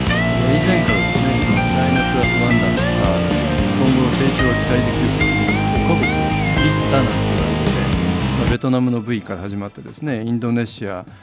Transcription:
0.06 0.31 A#1 loud
0.06 0.61 A#2 loud
0.06 1.95 D3 medium
0.06 0.61 F3 loud
0.06 0.62 A#3 loud
0.06 4.37 A#3 medium
0.06 1.94 D4 loud
0.06 4.37 F4 medium
0.06 4.37 C5 loud
0.06 kick loud
0.06 crash medium
0.10 0.89 E5 loud
0.35 0.58 A#1 loud
0.61 0.86 A#1 loud
0.61 0.87 A#2 medium
0.61 0.88 F3 medium
0.61 0.88 A#3 medium
0.61 crash medium
0.75 snare soft
0.88 1.12 A#1 loud
0.88 1.14 A#2 medium
0.88 1.15 F3 medium
0.88 1.15 A#3 medium
0.88 1.58 F5 loud
0.88 kick medium
1.15 1.39 A#1 loud
1.15 1.68 A#2 medium
1.15 1.69 F3 loud
1.15 1.69 A#3 medium
1.15 snare loud
1.15 crash medium
1.42 1.66 A#1 loud
1.42 kick medium
1.57 1.95 G5 loud
1.69 1.94 F2 medium
1.69 1.95 A#2 loud
1.69 1.95 F3 loud
1.69 1.96 A#3 loud
1.69 crash medium
1.96 2.21 A#1 medium
1.96 2.22 A#2 medium
1.96 2.22 D3 medium
1.96 2.22 F3 loud
1.96 2.23 A#3 medium
1.96 2.21 D4 medium
1.96 2.21 G5 medium
2.23 2.47 A#1 loud
2.23 2.76 A#2 loud
2.23 4.11 D3 loud
2.23 2.77 F3 loud
2.23 2.77 A#3 loud
2.23 4.10 D4 loud
2.23 2.49 F5 loud
2.23 kick loud
2.23 crash medium
2.51 2.75 A#1 medium
2.51 2.77 E5 medium
2.77 3.01 A#1 medium
2.77 3.03 A#2 medium
2.77 3.04 F3 medium
2.77 3.04 A#3 medium
2.77 3.50 D5 medium
2.77 crash medium
2.91 snare soft
3.04 3.28 F2 medium
3.04 3.30 A#2 medium
3.04 3.30 F3 medium
3.04 3.31 A#3 medium
3.04 kick medium
3.31 3.56 D2 medium
3.31 3.84 A#2 medium
3.31 3.84 F3 loud
3.31 3.85 A#3 medium
3.31 snare loud
3.31 crash medium
3.50 3.82 C5 medium
3.58 3.82 G2 medium
3.58 kick medium
3.85 4.10 D2 medium
3.85 4.11 A#2 medium
3.85 4.12 F3 medium
3.85 4.12 A#3 loud
3.85 snare medium
4.12 4.37 A#1 medium
4.12 4.38 A#2 medium
4.12 4.39 D3 medium
4.12 4.39 F3 medium
4.12 4.39 A#3 loud
4.12 4.38 D4 medium
4.12 snare medium
4.27 snare medium
4.39 4.64 G#1 loud
4.39 4.93 G#2 medium
4.39 4.93 D#3 loud
4.39 4.94 G#3 loud
4.39 8.44 G#3 medium
4.39 6.29 C4 loud
4.39 8.44 D#4 medium
4.39 6.28 D#4 loud
4.39 8.44 A#4 loud
4.39 4.90 D#5 loud
4.39 kick loud
4.39 crash medium
4.67 4.91 G#1 loud
4.93 5.18 G#1 loud
4.93 5.20 G#2 medium
4.93 5.20 D#3 medium
4.93 5.21 G#3 medium
4.93 crash medium
5.08 snare soft
5.21 5.45 G#1 medium
5.21 5.46 G#2 medium
5.21 5.47 D#3 medium
5.21 5.47 G#3 medium
5.21 5.49 F5 loud
5.21 kick medium
5.47 5.72 G#1 medium
5.47 6.01 G#2 loud
5.47 6.01 D#3 medium
5.47 6.01 G#3 loud
5.47 5.99 G5 loud
5.47 snare loud
5.47 crash medium
5.75 6.00 G#1 medium
5.75 kick medium
6.02 6.27 D#2 loud
6.02 6.28 G#2 loud
6.02 6.28 D#3 medium
6.02 6.29 G#3 loud
6.02 6.47 G5 loud
6.02 crash medium
6.29 6.54 G#1 medium
6.29 6.55 G#2 medium
6.29 6.55 D#3 medium
6.29 6.55 G#3 medium
6.29 6.57 C4 loud
6.29 6.55 D#4 loud
6.47 6.59 F5 loud
6.56 6.81 G#1 loud
6.56 7.10 G#2 loud
6.56 7.10 D#3 loud
6.56 7.10 G#3 loud
6.56 8.48 C4 loud
6.56 8.46 D#4 loud
6.56 7.62 C5 medium
6.56 kick loud
6.56 crash medium
6.84 7.08 G#1 medium
7.11 7.36 G#1 medium
7.11 7.36 G#2 medium
7.11 7.37 D#3 medium
7.11 7.37 G#3 medium
7.11 crash medium
7.38 7.63 D#2 medium
7.38 7.64 G#2 medium
7.38 7.65 D#3 medium
7.38 7.66 G#3 medium
7.38 kick medium
7.65 7.90 C2 loud
7.65 8.19 G#2 medium
7.65 8.19 D#3 medium
7.65 8.19 G#3 medium
7.65 snare loud
7.65 crash medium
7.93 8.17 F2 medium
7.93 kick medium
8.20 8.44 C2 loud
8.20 8.46 G#2 medium
8.20 8.46 D#3 medium
8.20 8.46 G#3 loud
8.20 crash medium
8.46 8.55 F1 loud
8.46 8.55 F2 medium
8.46 8.55 C3 loud
8.46 8.55 F3 medium
8.46 8.55 F3 loud
8.46 8.55 A3 loud
8.46 8.55 C4 medium
8.46 8.55 C4 loud
8.46 8.55 F4 loud
8.46 8.55 G4 loud
8.46 kick loud

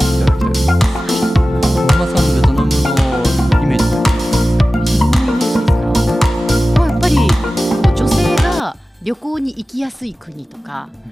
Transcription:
0.00 0.68 C2 medium
0.00 1.05 F3 loud
0.00 1.05 C4 medium
0.00 1.06 A4 loud
0.00 open hi-hat loud
0.00 high conga medium
0.27 0.32 A4 medium
0.27 kick loud
0.41 0.45 C5 medium
0.41 high conga loud
0.54 open hi-hat loud
0.68 0.80 F2 medium
0.68 0.72 F5 medium
0.82 kick loud
0.82 clap loud
0.82 high conga medium
0.95 0.99 F4 loud
1.08 1.32 F3 medium
1.08 1.32 C4 medium
1.08 1.32 E4 medium
1.08 1.33 A4 medium
1.08 open hi-hat loud
1.22 1.26 F4 medium
1.22 high conga loud
1.35 1.59 C2 loud
1.35 1.73 F3 medium
1.35 1.73 C4 medium
1.35 1.40 F4 medium
1.35 1.73 A4 loud
1.35 kick loud
1.62 1.74 C2 loud
1.62 1.67 F4 medium
1.62 open hi-hat loud
1.62 high conga medium
1.75 3.21 F3 medium
1.75 3.22 C4 medium
1.75 3.22 A4 loud
1.75 low conga medium
1.90 2.00 F5 medium
1.90 kick loud
1.90 clap loud
2.16 2.81 C2 medium
2.16 2.24 F4 medium
2.16 open hi-hat loud
2.16 high conga medium
2.44 2.48 A4 medium
2.44 kick loud
2.58 2.62 C5 medium
2.58 high conga medium
2.71 open hi-hat loud
2.85 2.89 F5 medium
2.98 kick loud
2.98 clap loud
2.98 high conga medium
3.12 3.16 F4 loud
3.24 3.48 C2 loud
3.24 3.48 F3 medium
3.24 3.48 C4 medium
3.24 3.49 E4 medium
3.24 3.49 C5 medium
3.24 open hi-hat loud
3.38 3.43 F4 medium
3.38 high conga medium
3.51 3.75 A#1 loud
3.51 3.89 F3 medium
3.51 3.89 A#3 medium
3.51 3.90 D4 medium
3.51 3.56 A#4 medium
3.51 3.90 A5 loud
3.51 kick loud
3.79 3.91 A#1 medium
3.79 3.83 A#4 medium
3.79 open hi-hat loud
3.79 high conga loud
3.91 5.37 F3 medium
3.91 5.38 A#3 medium
3.91 5.38 D4 medium
3.91 low conga medium
4.06 4.16 A#5 medium
4.06 kick loud
4.06 clap loud
4.19 open hi-hat medium
4.32 5.01 A#1 medium
4.32 4.40 A#4 medium
4.32 open hi-hat loud
4.32 high conga medium
4.60 4.64 D5 medium
4.60 kick loud
4.74 4.78 F5 medium
4.74 high conga medium
4.86 open hi-hat loud
5.01 5.12 D2 medium
5.01 5.05 A#5 medium
5.14 kick loud
5.14 clap loud
5.14 high conga medium
5.28 5.32 A#4 loud
5.40 5.65 F3 medium
5.40 5.65 A#3 medium
5.40 5.65 D4 medium
5.40 5.65 A4 medium
5.40 open hi-hat loud
5.55 5.59 A#4 medium
5.55 high conga medium
5.67 5.91 A#1 loud
5.67 6.05 F3 loud
5.67 6.05 A#3 medium
5.67 6.06 D4 medium
5.67 5.72 A#4 medium
5.67 kick loud
5.95 6.07 A#1 loud
5.95 5.99 A#4 medium
5.95 open hi-hat loud
5.95 high conga loud
6.07 7.53 F3 loud
6.07 7.54 A#3 medium
6.07 7.54 D4 medium
6.07 low conga medium
6.22 6.32 A#5 medium
6.22 kick loud
6.22 clap loud
6.49 7.17 A#1 medium
6.49 6.56 A#4 medium
6.49 open hi-hat loud
6.49 high conga medium
6.76 6.80 D5 medium
6.76 kick loud
6.89 6.94 F5 medium
6.89 high conga medium
7.03 open hi-hat loud
7.16 7.28 D2 medium
7.16 7.21 A#5 medium
7.30 kick loud
7.30 clap loud
7.30 high conga medium
7.44 7.48 A#4 loud
7.56 7.81 F3 medium
7.56 7.81 A#3 medium
7.56 7.81 D4 medium
7.56 7.81 G4 medium
7.56 open hi-hat loud
7.71 7.75 G4 medium
7.71 high conga loud
7.84 8.07 G1 loud
7.84 8.21 F3 loud
7.84 8.22 A#3 medium
7.84 8.22 D4 medium
7.84 7.88 G4 medium
7.84 8.22 G4 loud
7.84 kick loud
8.11 8.23 G1 loud
8.11 8.15 G4 medium
8.11 open hi-hat loud
8.11 high conga medium
8.24 8.60 F3 loud
8.24 8.60 A#3 medium
8.24 8.60 D4 medium
8.24 8.60 G4 loud
8.24 low conga medium
8.38 8.48 G5 medium
8.38 kick loud
8.38 clap loud
8.52 open hi-hat medium

